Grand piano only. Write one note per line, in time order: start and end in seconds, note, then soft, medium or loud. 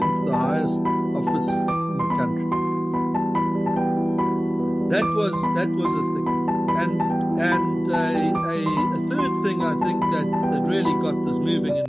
0.02 0.31 B5 loud
0.33 0.41 A5 medium
0.43 0.82 G5 medium
0.85 1.24 B5 medium
1.27 1.44 A5 medium
1.48 1.65 G5 medium
1.68 1.98 D6 medium
1.99 2.08 C6 medium
2.10 2.49 B5 medium
2.52 2.91 C6 medium
2.94 3.11 B5 medium
3.15 3.31 A5 medium
3.35 3.64 B5 loud
3.66 3.75 A5 medium
3.76 4.16 G5 medium
4.18 4.98 B5 medium
5.02 5.31 D6 loud
5.33 5.41 C6 medium
5.43 5.82 B5 medium
5.85 6.24 C6 medium
6.26 6.44 B5 medium
6.48 6.65 A5 medium
6.68 6.98 B5 loud
7.00 7.08 A5 medium
7.10 7.49 G5 medium
7.52 7.91 B5 medium
7.93 8.10 A5 medium
8.15 8.31 G5 medium
8.35 8.64 D6 medium
8.66 8.75 C6 medium
8.77 9.16 B5 medium
9.18 9.57 C6 medium
9.60 9.77 B5 medium
9.81 9.98 A5 medium
10.02 10.31 B5 loud
10.33 10.41 A5 medium
10.43 10.82 G5 medium
10.85 11.64 B5 medium
11.68 11.86 D5 loud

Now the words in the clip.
into the highest office in the country. That was, that was a thing. And and a, a, a, third thing I think that, that really got this moving in